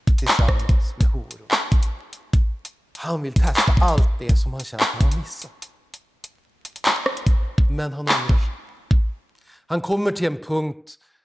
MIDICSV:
0, 0, Header, 1, 2, 480
1, 0, Start_track
1, 0, Tempo, 410959
1, 806, Time_signature, 4, 2, 24, 8
1, 11340, End_track
2, 0, Start_track
2, 0, Title_t, "Drums"
2, 87, Note_on_c, 9, 36, 110
2, 87, Note_on_c, 9, 42, 84
2, 204, Note_off_c, 9, 36, 0
2, 204, Note_off_c, 9, 42, 0
2, 214, Note_on_c, 9, 42, 86
2, 326, Note_off_c, 9, 42, 0
2, 326, Note_on_c, 9, 42, 85
2, 327, Note_on_c, 9, 39, 122
2, 443, Note_off_c, 9, 39, 0
2, 443, Note_off_c, 9, 42, 0
2, 454, Note_on_c, 9, 36, 88
2, 566, Note_off_c, 9, 36, 0
2, 566, Note_on_c, 9, 36, 103
2, 567, Note_on_c, 9, 37, 89
2, 683, Note_off_c, 9, 36, 0
2, 684, Note_off_c, 9, 37, 0
2, 694, Note_on_c, 9, 42, 51
2, 807, Note_off_c, 9, 42, 0
2, 807, Note_on_c, 9, 36, 121
2, 807, Note_on_c, 9, 42, 77
2, 924, Note_off_c, 9, 36, 0
2, 924, Note_off_c, 9, 42, 0
2, 1174, Note_on_c, 9, 36, 94
2, 1174, Note_on_c, 9, 42, 88
2, 1291, Note_off_c, 9, 36, 0
2, 1291, Note_off_c, 9, 42, 0
2, 1526, Note_on_c, 9, 42, 78
2, 1643, Note_off_c, 9, 42, 0
2, 1767, Note_on_c, 9, 39, 106
2, 1883, Note_off_c, 9, 39, 0
2, 2006, Note_on_c, 9, 42, 86
2, 2007, Note_on_c, 9, 36, 102
2, 2123, Note_off_c, 9, 42, 0
2, 2124, Note_off_c, 9, 36, 0
2, 2134, Note_on_c, 9, 42, 83
2, 2251, Note_off_c, 9, 42, 0
2, 2486, Note_on_c, 9, 42, 82
2, 2603, Note_off_c, 9, 42, 0
2, 2726, Note_on_c, 9, 36, 123
2, 2726, Note_on_c, 9, 42, 80
2, 2843, Note_off_c, 9, 36, 0
2, 2843, Note_off_c, 9, 42, 0
2, 3094, Note_on_c, 9, 42, 86
2, 3211, Note_off_c, 9, 42, 0
2, 3446, Note_on_c, 9, 42, 81
2, 3563, Note_off_c, 9, 42, 0
2, 3926, Note_on_c, 9, 42, 88
2, 3927, Note_on_c, 9, 36, 104
2, 4043, Note_off_c, 9, 36, 0
2, 4043, Note_off_c, 9, 42, 0
2, 4054, Note_on_c, 9, 42, 84
2, 4166, Note_off_c, 9, 42, 0
2, 4166, Note_on_c, 9, 42, 84
2, 4167, Note_on_c, 9, 39, 122
2, 4283, Note_off_c, 9, 42, 0
2, 4284, Note_off_c, 9, 39, 0
2, 4294, Note_on_c, 9, 36, 87
2, 4406, Note_off_c, 9, 36, 0
2, 4406, Note_on_c, 9, 36, 100
2, 4522, Note_off_c, 9, 36, 0
2, 4534, Note_on_c, 9, 42, 79
2, 4646, Note_off_c, 9, 42, 0
2, 4646, Note_on_c, 9, 36, 117
2, 4646, Note_on_c, 9, 42, 79
2, 4763, Note_off_c, 9, 36, 0
2, 4763, Note_off_c, 9, 42, 0
2, 5013, Note_on_c, 9, 42, 83
2, 5014, Note_on_c, 9, 36, 98
2, 5130, Note_off_c, 9, 42, 0
2, 5131, Note_off_c, 9, 36, 0
2, 5366, Note_on_c, 9, 42, 81
2, 5483, Note_off_c, 9, 42, 0
2, 5607, Note_on_c, 9, 39, 107
2, 5723, Note_off_c, 9, 39, 0
2, 5847, Note_on_c, 9, 36, 106
2, 5847, Note_on_c, 9, 42, 86
2, 5963, Note_off_c, 9, 36, 0
2, 5963, Note_off_c, 9, 42, 0
2, 5974, Note_on_c, 9, 42, 85
2, 6091, Note_off_c, 9, 42, 0
2, 6327, Note_on_c, 9, 42, 81
2, 6444, Note_off_c, 9, 42, 0
2, 6567, Note_on_c, 9, 42, 80
2, 6683, Note_off_c, 9, 42, 0
2, 6934, Note_on_c, 9, 42, 87
2, 7051, Note_off_c, 9, 42, 0
2, 7287, Note_on_c, 9, 42, 80
2, 7404, Note_off_c, 9, 42, 0
2, 7766, Note_on_c, 9, 42, 86
2, 7883, Note_off_c, 9, 42, 0
2, 7894, Note_on_c, 9, 42, 85
2, 8007, Note_off_c, 9, 42, 0
2, 8007, Note_on_c, 9, 39, 120
2, 8007, Note_on_c, 9, 42, 85
2, 8123, Note_off_c, 9, 42, 0
2, 8124, Note_off_c, 9, 39, 0
2, 8247, Note_on_c, 9, 37, 95
2, 8364, Note_off_c, 9, 37, 0
2, 8374, Note_on_c, 9, 42, 50
2, 8486, Note_on_c, 9, 36, 114
2, 8487, Note_off_c, 9, 42, 0
2, 8487, Note_on_c, 9, 42, 75
2, 8603, Note_off_c, 9, 36, 0
2, 8603, Note_off_c, 9, 42, 0
2, 8854, Note_on_c, 9, 36, 92
2, 8971, Note_off_c, 9, 36, 0
2, 9446, Note_on_c, 9, 39, 103
2, 9563, Note_off_c, 9, 39, 0
2, 9686, Note_on_c, 9, 36, 103
2, 9803, Note_off_c, 9, 36, 0
2, 10406, Note_on_c, 9, 36, 117
2, 10523, Note_off_c, 9, 36, 0
2, 11340, End_track
0, 0, End_of_file